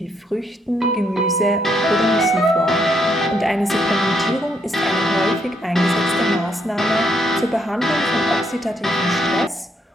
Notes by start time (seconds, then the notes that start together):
0.82 B4
1.17 B4
1.65 E3 B3 E4 G4 B4
1.82 E3 B3 E4 G4 E5
2.19 F#5
2.37 E5
2.68 E3 B3 E4 G4
2.86 E3 B3 E4 G4
3.21 G5
3.70 E3 B3 E4 G4
3.88 E3 B3 E4 G4
4.74 E3 B3 E4 G4
4.92 E3 B3 E4 G4
5.76 E3 B3 E4 G4
5.93 E3 B3 E4 G4
6.78 E3 B3 E4 G4
6.96 E3 B3 E4 G4
7.82 E3 B3 E4 G4
7.99 E3 B3 E4 G4
8.84 E3 B3 E4 G4
9.02 E3 B3 E4 G4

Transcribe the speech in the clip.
wie Früchten, Gemüse oder Nüssen vor und eine Supplementierung ist eine häufig eingesetzte Maßnahme zur Behandlung von oxidativem Stress